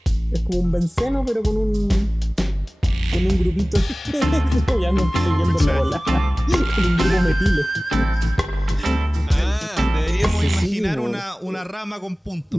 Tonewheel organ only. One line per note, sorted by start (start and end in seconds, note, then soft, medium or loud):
4.05 4.11 D2 medium
4.05 4.11 A2 medium
4.22 4.33 F3 medium
4.22 4.33 C4 medium
4.22 4.33 D4 medium
4.52 4.58 D2 medium
4.52 4.58 A2 medium
4.98 5.04 D2 medium
4.98 5.04 A2 medium
5.14 5.25 F3 medium
5.14 5.25 C4 medium
5.14 5.25 D4 medium
5.43 5.50 D2 medium
5.43 5.50 A2 medium
5.90 5.96 D2 medium
5.90 5.96 A2 medium
6.07 6.17 F3 medium
6.07 6.17 C4 medium
6.07 6.18 D4 medium
6.35 6.42 D2 medium
6.35 6.42 A2 medium
6.83 6.89 D2 medium
6.83 6.89 A2 medium
6.99 7.10 F3 medium
6.99 7.10 C4 medium
6.99 7.10 D4 medium
7.29 7.35 D2 medium
7.29 7.35 A2 medium
7.75 7.81 A2 medium
7.75 7.81 E3 medium
7.93 8.03 G3 medium
7.93 8.03 A3 medium
7.93 8.03 C4 medium
8.23 8.28 A2 medium
8.23 8.28 E3 medium
8.69 8.74 A2 medium
8.69 8.74 E3 medium
8.86 8.96 G3 medium
8.86 8.96 A3 medium
8.86 8.96 C4 medium
9.16 9.21 A2 medium
9.16 9.21 E3 medium
9.61 9.66 A2 medium
9.61 9.67 E3 medium
9.78 9.88 G3 medium
9.78 9.88 A3 medium
9.78 9.88 C4 medium
10.53 10.59 A2 medium
10.53 10.59 E3 medium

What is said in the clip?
Es como un benceno, pero con un. Con un grupito. ya no estoy yendo en la volada. Con un grupo metilo. Ah, Deberíamos sí, imaginar una, una rama con puntos.